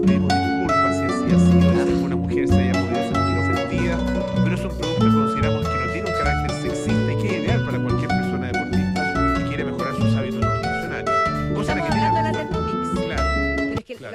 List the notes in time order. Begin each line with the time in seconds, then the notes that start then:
0.03 F#2 F#3
0.07 A3 C#5
0.27 C#4 F#4 A4 F#5
0.46 C#4 F#4 A4
0.65 F#2 C#3 C#4 E5
0.88 C#4 F#4 A4
1.08 B3 C#4 F#4 A4 D5
1.27 F2 F3 G#3 C#5
1.37 C#5
1.45 C#5
1.50 C#4 F4 B4 C#5
1.61 C#5
1.69 C#4 F4 B4 C#5
1.75 C#5
1.88 F2 F3
2.09 C#4 F4 B4
2.30 C#4 F4 B4
2.49 F#2 F#3 A#3 C#5
2.71 C#4 E4 F#4 A#4 E5
2.90 A#3 E4 F#4 A#4
2.94 C#5
3.10 F#2 C#3 C#4
3.14 E5
3.32 E4 F#4 A#4
3.52 A#3 E4 F#4 A#4
3.56 C#5
3.72 B1 F#3 B3
3.78 B4
3.85 B4
3.92 B4 C#5 D5
3.99 B4
4.07 B4
4.15 B4 C#5 D5
4.20 B4
4.28 B4
4.34 B1 F#3 B4
4.46 B4
4.57 B4 C#5 D5
4.78 B4 C#5 D5
4.83 B4
4.97 A1 A3 A4
5.21 A4 C#5 E5
5.41 A2 A4 C#5 E5
5.61 E2 E3 E5
5.83 A4 C#5 E5
6.03 A4 C#5 E5
6.23 D2 D3 F#5
6.47 D4 F#4 A4 D5
6.65 D3 D4 F#4 A4
6.70 C#5
6.85 A1 A3 B4
7.08 D4 F#4 A4
7.28 D4 F#4 A4 C#5
7.47 B1 B2 B4
7.70 B3 D4 F#4
7.89 B2 B3 D4 F#4 D5
8.09 F#2 F#3 F#5
8.32 B3 D4 F#4
8.51 B3 D4 F#4 F#5
8.71 F#1 F#3 A5
8.95 C#4 F#4 A4 F#5
9.15 B1 C#4 F#4 A4 E5
9.35 E1 E3 C#5
9.57 B3 E4 G#4
9.78 B3 E4 G#4 D5
9.98 A1 A3 C#5
10.21 G4 A4 C#5
10.41 A2 G4 A4 C#5 E5
10.62 E2 E3 F#5
10.87 G4 A4 C#5
11.06 G4 A4 C#5 E5
11.25 D2 D3 D5
11.49 D4 F#4 A4
11.68 D3 D4 F#4 F#5
11.89 A1 A3 A5
12.11 D4 F#4 A4
12.29 D4 F#4 A4
12.34 B4
12.51 E2 E3 A4
12.72 B3 E4 A4
12.91 E3 B3 E4 A4
12.96 C#5
13.12 C#2 C#3
13.18 E5
13.35 C#4 E4 G#4
13.56 C#4 E4 G#4 E5
13.75 A1